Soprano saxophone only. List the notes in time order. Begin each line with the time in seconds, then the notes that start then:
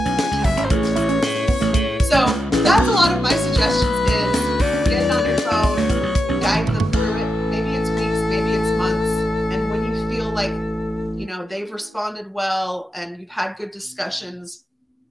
Already playing: G#5
0.44 E5
0.65 C5
0.70 C#5
3.31 C#5
3.58 B4
4.62 D5
5.66 C#5
6.95 A4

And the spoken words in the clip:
pretend like it doesn't exist. So that's a lot of my suggestions is get it on your phone, guide them through it. Maybe it's weeks, maybe it's months. And when you feel like, you know, they've responded well and you've had good discussions